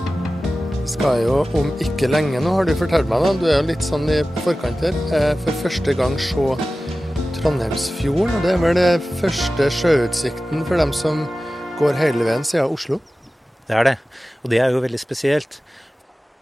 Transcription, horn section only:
7.43 7.55 C3 medium
7.43 7.55 A3 medium
7.43 7.55 F4 medium
8.26 8.66 C3 medium
8.26 8.66 A3 medium
8.26 8.66 F4 loud
9.38 12.38 D3 medium
9.38 12.38 A#3 medium
9.38 12.38 F4 loud

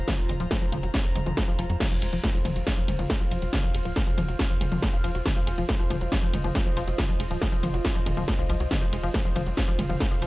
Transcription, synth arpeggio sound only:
0.08 0.12 F3 medium
0.19 0.21 D#3 medium
0.29 0.33 G#3 medium
0.40 0.46 F3 loud
0.51 0.57 F3 medium
0.62 0.66 F3 loud
0.72 0.79 F3 loud
0.83 0.86 F#3 medium
0.94 0.98 F3 medium
1.05 1.07 D#3 medium
1.16 1.20 G#3 medium
1.26 1.33 F3 loud
1.37 1.43 F3 medium
1.48 1.52 F3 loud
1.59 1.65 F3 loud
1.70 1.72 F#3 medium
1.80 1.85 F3 medium
1.91 1.95 F3 loud
2.02 2.06 G#3 medium
2.13 2.19 F3 loud
2.23 2.30 F3 medium
2.34 2.38 F3 loud
2.45 2.51 F3 loud
2.56 2.58 F#3 medium
2.67 2.71 F3 medium
2.77 2.82 F3 loud
2.88 2.92 G#3 medium
2.99 3.05 F3 loud
3.10 3.16 F3 medium
3.21 3.25 F3 loud
3.31 3.38 F3 loud
3.42 3.45 F#3 medium
3.53 3.57 F3 medium
3.64 3.68 F3 loud
3.75 3.79 G#3 medium
3.85 3.92 F3 loud
3.96 4.02 F3 medium
4.07 4.11 F3 loud
4.18 4.24 F3 loud
4.28 4.31 F#3 medium
4.39 4.43 F3 medium
4.50 4.54 F3 loud
4.61 4.65 G#3 medium
4.72 4.78 F3 loud
4.82 4.89 F3 medium
4.93 4.97 F3 loud
5.04 5.10 F3 loud
5.15 5.17 F#3 medium
5.26 5.30 F3 medium
5.36 5.41 F3 loud
5.47 5.51 G#3 medium
5.58 5.64 F3 loud
5.69 5.75 F3 medium
5.80 5.84 F3 loud
5.90 5.97 F3 loud
6.01 6.04 F#3 medium
6.12 6.16 F3 medium
6.23 6.27 F3 loud
6.33 6.38 G#3 medium
6.44 6.50 F3 loud
6.55 6.61 F3 medium
6.66 6.70 F3 loud
6.77 6.83 F3 loud
6.88 6.90 F#3 medium
6.98 7.02 F3 medium
7.09 7.13 F3 loud
7.20 7.24 G#3 medium
7.31 7.37 F3 loud
7.41 7.48 F3 medium
7.52 7.56 F3 loud
7.63 7.69 F3 loud
7.74 7.76 F#3 medium
7.84 7.89 F3 medium
7.95 7.99 F3 loud
8.06 8.10 G#3 medium
8.17 8.23 F3 loud
8.28 8.34 F3 medium
8.39 8.43 F3 loud
8.49 8.56 F3 loud
8.60 8.63 F#3 medium
8.71 8.75 F3 medium
8.82 8.86 F3 loud
8.93 8.97 G#3 medium
9.03 9.10 F3 loud
9.14 9.20 F3 medium
9.25 9.29 F3 loud
9.36 9.42 F3 loud
9.46 9.49 F#3 medium
9.57 9.61 F3 medium
9.68 9.72 F3 loud
9.79 9.83 G#3 medium
9.89 9.96 F3 loud
10.00 10.07 F3 medium
10.11 10.15 F3 loud
10.22 10.26 F3 loud

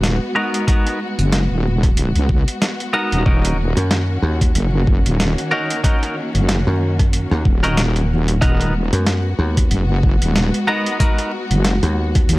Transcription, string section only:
0.00 3.22 G#3 medium
0.00 3.22 B3 medium
0.00 8.38 F#4 medium
3.26 8.38 D#3 medium
3.26 8.38 A#3 medium
3.26 8.38 C#4 medium
8.42 12.38 G#3 medium
8.42 12.38 B3 medium
8.42 12.38 F#4 medium

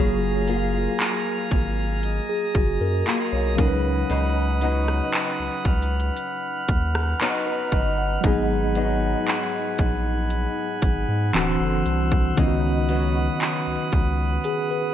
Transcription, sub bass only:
0.00 0.88 F#1 loud
1.51 2.20 G#1 medium
2.55 2.78 F#1 loud
2.81 3.04 F#2 medium
3.32 3.60 B1 medium
3.58 4.04 C#2 medium
4.10 5.01 C#2 loud
5.39 5.50 C#2 soft
5.65 6.11 C#2 medium
6.69 7.14 D#2 medium
7.72 8.18 G1 loud
8.24 9.15 G#1 loud
9.79 10.48 A#1 medium
10.82 11.05 G#1 loud
11.08 11.31 G#2 loud
11.34 11.57 D1 loud
11.60 11.83 F#1 medium
11.86 12.32 C2 loud
12.37 13.29 C#2 loud
13.67 13.77 C#2 medium
13.93 14.38 C#2 loud

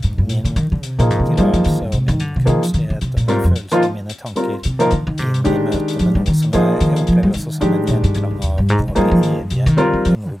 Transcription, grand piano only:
0.98 1.35 F3 medium
0.98 1.35 A#3 soft
0.98 1.35 D#4 soft
0.98 1.35 G#4 medium
1.37 1.78 F3 medium
1.37 1.78 A#3 soft
1.37 1.78 D#4 medium
1.37 1.78 G#4 medium
2.45 2.60 F3 medium
2.45 2.61 A#3 medium
2.45 2.61 D#4 soft
2.45 2.61 G#4 medium
3.28 3.42 G3 medium
3.28 3.43 C4 medium
3.28 3.43 F4 soft
3.28 3.43 A#4 medium
3.72 3.81 F3 medium
3.72 3.81 A#3 medium
3.72 3.81 D#4 medium
3.72 3.81 F4 medium
4.36 4.51 G3 soft
4.36 4.51 C4 soft
4.36 4.51 F4 soft
4.36 4.51 A#4 medium
4.79 4.89 F3 medium
4.79 4.89 A#3 medium
4.79 4.89 D#4 medium
4.79 4.90 A#4 medium
5.44 6.19 D#3 medium
5.44 6.19 G#3 medium
5.44 6.19 D4 medium
5.44 6.20 G4 medium
6.53 7.27 F3 medium
6.53 7.28 A#3 medium
6.53 7.28 D#4 medium
6.53 7.28 G#4 medium
7.61 8.35 D#3 medium
7.61 8.35 G#3 medium
7.61 8.36 D4 medium
7.61 8.36 G4 medium
8.95 9.35 F3 medium
8.95 9.36 A#3 medium
8.95 9.36 D#4 medium
8.95 9.36 G#4 medium
9.77 10.15 G3 medium
9.77 10.15 C4 medium
9.77 10.15 F4 medium
9.77 10.15 A#4 medium

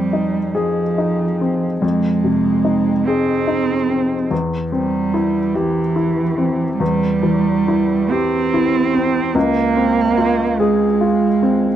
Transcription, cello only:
0.00 0.58 G3 soft
0.56 1.82 F3 soft
1.83 3.08 G#3 medium
3.07 4.31 C4 medium
4.72 5.57 G3 medium
5.55 6.78 E3 medium
6.78 8.11 G3 medium
8.10 9.36 C4 medium
9.34 10.60 A#3 medium
10.59 11.76 G#3 medium

